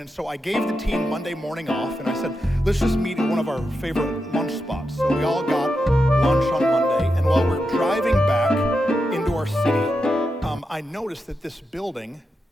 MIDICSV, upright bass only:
0, 0, Header, 1, 2, 480
1, 0, Start_track
1, 0, Key_signature, -1, "minor"
1, 0, Tempo, 379987
1, 205, Time_signature, 3, 2, 24, 8
1, 13375, End_track
2, 0, Start_track
2, 0, Title_t, "Upright bass"
2, 0, Program_c, 0, 32
2, 3075, Note_on_c, 0, 29, 72
2, 3699, Note_off_c, 0, 29, 0
2, 4514, Note_on_c, 0, 31, 77
2, 5143, Note_off_c, 0, 31, 0
2, 5959, Note_on_c, 0, 38, 70
2, 6587, Note_off_c, 0, 38, 0
2, 7408, Note_on_c, 0, 36, 87
2, 8027, Note_off_c, 0, 36, 0
2, 8835, Note_on_c, 0, 41, 86
2, 9456, Note_off_c, 0, 41, 0
2, 10264, Note_on_c, 0, 43, 83
2, 10891, Note_off_c, 0, 43, 0
2, 11715, Note_on_c, 0, 44, 82
2, 12343, Note_off_c, 0, 44, 0
2, 13163, Note_on_c, 0, 45, 89
2, 13375, Note_off_c, 0, 45, 0
2, 13375, End_track
0, 0, End_of_file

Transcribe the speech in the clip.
And so I gave the team Monday morning off, and I said, let's just meet at one of our favorite lunch spots. So we all got lunch on Monday, and while we're driving back into our city, um, I noticed that this building,